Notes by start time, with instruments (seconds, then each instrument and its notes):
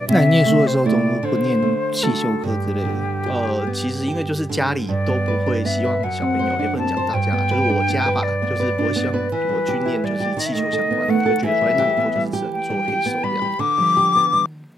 0.08 nylon-string guitar C3, flute E5
0.45 nylon-string guitar A3
0.67 flute C5
0.85 nylon-string guitar A3 E4, flute D5
1.23 nylon-string guitar D3, flute C5
1.62 nylon-string guitar A3
2.03 nylon-string guitar A3 F#4, flute A4
2.44 nylon-string guitar G2, flute G4
2.85 nylon-string guitar D3
3.26 nylon-string guitar G4
3.67 nylon-string guitar B3
4.08 nylon-string guitar G4
4.49 nylon-string guitar D3
4.89 nylon-string guitar G2, flute D5
5.08 nylon-string guitar B3
5.28 nylon-string guitar B4
5.46 nylon-string guitar D4
5.65 nylon-string guitar B3, flute E5
5.85 nylon-string guitar B4
6.03 nylon-string guitar F#2, flute F#5
6.22 nylon-string guitar C4
6.39 nylon-string guitar C5
6.59 nylon-string guitar D4
6.77 nylon-string guitar C4, flute A5
6.97 nylon-string guitar C5
7.13 nylon-string guitar G2, flute G5
7.33 nylon-string guitar B3
7.51 nylon-string guitar B4
7.69 nylon-string guitar D4
7.89 nylon-string guitar B3
8.06 nylon-string guitar B4
8.23 flute D5
8.42 nylon-string guitar B3
8.60 nylon-string guitar B4
8.78 nylon-string guitar D4
8.96 nylon-string guitar B3
9.14 nylon-string guitar B4
9.32 nylon-string guitar E3, flute B4
9.49 nylon-string guitar G3
9.68 nylon-string guitar G4
9.86 nylon-string guitar E4
10.04 nylon-string guitar G3, flute D5
10.20 nylon-string guitar G4
10.37 nylon-string guitar D#3, flute D#5
10.46 flute E5
10.52 nylon-string guitar A3, flute D#5
10.73 nylon-string guitar A4
10.91 nylon-string guitar B3
11.08 nylon-string guitar A3, flute F#5
11.26 nylon-string guitar A4
11.43 nylon-string guitar E3, flute E5
11.61 nylon-string guitar G3
11.78 nylon-string guitar G4
11.97 nylon-string guitar B3
12.16 nylon-string guitar G3
12.33 nylon-string guitar G4
12.52 flute G5
12.70 nylon-string guitar G3
12.88 nylon-string guitar G4
13.06 nylon-string guitar B3
13.24 nylon-string guitar G3, flute B5
13.42 nylon-string guitar G4
13.59 nylon-string guitar D3, flute D6
13.78 nylon-string guitar G3
13.97 nylon-string guitar G4
14.15 nylon-string guitar B3
14.33 nylon-string guitar G3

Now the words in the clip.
那你念书的时候怎么不念汽修科之类的？呃，其实因为就是家里都不会希望小朋友，也不能讲大家啦，就是我家吧，就是不会希望我去念就是汽修相关的，他会觉得说，哎，那你以后就是只能做黑手这样。嗯。